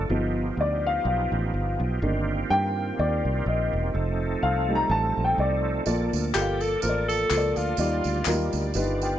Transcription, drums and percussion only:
5.86 tambourine
6.13 tambourine
6.34 clap, tambourine
6.61 tambourine
6.82 tambourine
7.09 tambourine
7.30 clap, tambourine
7.56 tambourine
7.77 tambourine
8.04 tambourine
8.25 clap, tambourine
8.53 tambourine
8.74 tambourine
9.02 tambourine

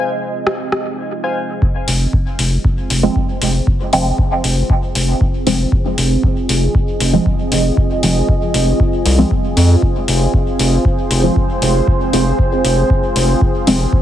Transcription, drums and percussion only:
0.47 cross-stick
0.72 cross-stick
1.62 kick
1.88 open hi-hat
2.13 kick
2.39 open hi-hat
2.65 kick
2.90 open hi-hat
3.16 kick
3.42 open hi-hat
3.67 kick
3.93 open hi-hat
4.18 kick
4.44 open hi-hat
4.70 kick
4.95 open hi-hat
5.21 kick
5.47 open hi-hat
5.72 kick
5.98 open hi-hat
6.23 kick
6.49 open hi-hat
6.75 kick
7.00 open hi-hat
7.26 kick
7.52 open hi-hat
7.77 kick
8.03 open hi-hat
8.29 kick
8.54 open hi-hat
8.80 kick
9.06 open hi-hat
9.31 kick
9.57 open hi-hat
9.82 kick
10.08 open hi-hat
10.34 kick
10.59 open hi-hat
10.85 kick
11.11 open hi-hat
11.36 kick
11.62 open hi-hat
11.88 kick
12.13 open hi-hat
12.39 kick
12.65 open hi-hat
12.90 kick
13.16 open hi-hat
13.41 kick
13.67 open hi-hat
13.93 kick

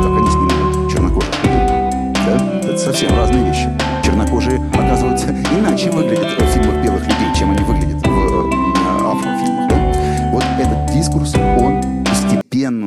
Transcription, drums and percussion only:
0.03 closed hi-hat
0.26 snare, closed hi-hat
0.49 snare, closed hi-hat
0.74 closed hi-hat
0.97 kick, closed hi-hat
1.21 snare, closed hi-hat
1.33 snare
1.44 kick, closed hi-hat
1.68 snare, closed hi-hat
1.92 closed hi-hat
2.15 snare, closed hi-hat
2.39 closed hi-hat
2.62 closed hi-hat
2.86 closed hi-hat
3.09 kick, closed hi-hat
3.33 snare, closed hi-hat
3.56 closed hi-hat
3.80 snare, closed hi-hat
4.03 snare, closed hi-hat
4.27 closed hi-hat
4.50 closed hi-hat
4.73 kick, closed hi-hat
4.97 closed hi-hat
5.21 closed hi-hat
5.45 snare, closed hi-hat
5.69 closed hi-hat
5.92 closed hi-hat
6.16 snare, closed hi-hat
6.40 kick, closed hi-hat
6.63 snare, closed hi-hat
6.87 closed hi-hat
7.10 snare, closed hi-hat
7.34 closed hi-hat
7.58 kick, snare, closed hi-hat
7.81 closed hi-hat
8.05 kick, closed hi-hat
8.28 closed hi-hat
8.52 closed hi-hat
8.75 snare, closed hi-hat
8.99 closed hi-hat
9.22 closed hi-hat
9.47 closed hi-hat
9.70 kick, closed hi-hat
9.94 closed hi-hat
10.17 closed hi-hat
10.41 snare, closed hi-hat
10.65 closed hi-hat
10.88 closed hi-hat
11.12 closed hi-hat
11.35 kick, closed hi-hat
11.59 closed hi-hat
11.82 closed hi-hat
12.06 snare, closed hi-hat
12.30 closed hi-hat

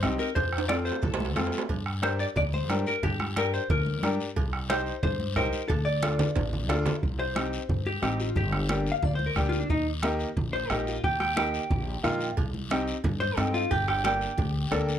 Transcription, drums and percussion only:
0.03 bombo rim, cowbell, high conga, short guiro
0.19 short guiro
0.36 bombo low, cowbell, high conga, high timbale, long guiro
0.53 bombo rim
0.58 high timbale
0.69 bombo rim, cowbell, high conga, high timbale, short guiro
0.86 short guiro
0.92 low timbale
1.02 bombo low, cowbell, high conga, low conga, low timbale, long guiro
1.14 low timbale
1.20 high conga
1.25 low timbale
1.36 bombo rim, cowbell, high conga, low timbale, short guiro
1.47 low timbale
1.52 short guiro
1.58 low timbale
1.69 bombo low, cowbell, high conga, long guiro
1.86 bombo rim
2.03 bombo rim, cowbell, high conga, short guiro
2.19 short guiro
2.36 bombo low, cowbell, high conga, low conga, long guiro
2.53 high conga
2.70 bombo rim, cowbell, high conga, short guiro
2.86 short guiro
3.03 bombo low, cowbell, high conga, low conga, long guiro
3.19 bombo rim, high conga
3.36 bombo rim, cowbell, high conga, short guiro
3.54 short guiro
3.70 bombo low, cowbell, high conga, low conga, long guiro
3.86 high conga
4.03 bombo rim, cowbell, high conga, short guiro
4.20 short guiro
4.36 bombo low, cowbell, high conga, long guiro
4.53 bombo rim
4.70 bombo rim, cowbell, high conga, short guiro
4.86 short guiro
5.03 bombo low, cowbell, high conga, low conga, long guiro
5.20 high conga
5.36 bombo low, bombo rim, cowbell, high conga, short guiro
5.53 short guiro
5.69 bombo low, cowbell, high conga, low conga, long guiro
6.03 bombo rim, cowbell, high conga, short guiro
6.19 low conga, high timbale, short guiro
6.36 bombo low, cowbell, low conga, high timbale, long guiro
6.53 low conga
6.69 bombo rim, cowbell, low conga, low timbale, short guiro
6.86 low conga, low timbale, short guiro
7.03 bombo low, high conga, long guiro
7.36 bombo rim, high conga, short guiro
7.53 short guiro
7.69 bombo low, high conga, low conga, long guiro
7.86 high conga
8.03 bombo rim, high conga, short guiro
8.20 short guiro
8.36 bombo low, high conga, low conga, long guiro
8.52 bombo rim, high conga
8.69 bombo rim, high conga, short guiro
8.87 short guiro
9.03 bombo low, high conga, low conga, long guiro
9.19 high conga
9.36 bombo low, bombo rim, high conga, short guiro
9.52 short guiro
9.69 bombo low, high conga, long guiro
10.03 bombo rim, high conga, short guiro
10.19 short guiro
10.37 bombo low, high conga, low conga, long guiro
10.70 bombo rim, high conga, short guiro
10.87 short guiro
11.04 bombo low, high conga, long guiro
11.20 bombo rim, high conga
11.37 bombo rim, high conga, short guiro
11.54 short guiro
11.70 bombo low, high conga, low conga, long guiro
12.04 bombo rim, high conga, low conga, short guiro
12.20 short guiro
12.37 bombo low, cowbell, high conga, long guiro
12.54 high conga
12.70 bombo rim, cowbell, high conga, short guiro
12.88 short guiro
13.04 bombo low, cowbell, high conga, low conga, long guiro
13.21 high conga
13.37 bombo rim, cowbell, high conga, low timbale, short guiro
13.54 short guiro
13.71 bombo low, cowbell, high conga, long guiro
13.88 bombo rim
14.04 bombo rim, cowbell, high conga, short guiro
14.21 short guiro
14.38 bombo low, cowbell, high conga, low conga, long guiro
14.72 bombo rim, cowbell, high conga, low timbale, short guiro
14.89 short guiro

